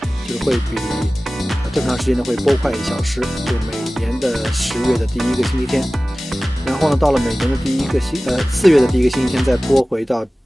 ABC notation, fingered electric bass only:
X:1
M:4/4
L:1/16
Q:"Swing 16ths" 1/4=122
K:Bm
V:1 name="Fingered electric bass" clef=bass
B,,, z2 D,, z B,,, z D,, A,,, z B,,, F,, z B,,,3 | E,, z2 G,, z E,, z G,, z2 E,,, B,,, z D,, z2 | B,,, z2 D,, z B,,, z D,, A,,, z B,,, F,, z B,,,3 | E,, z2 G,, z E,, z G,, z2 E,,, B,,, z E,,, z D,, |
z3 D,, z B,,, z D,, A,,, z B,,, F,, z B,,,3 |]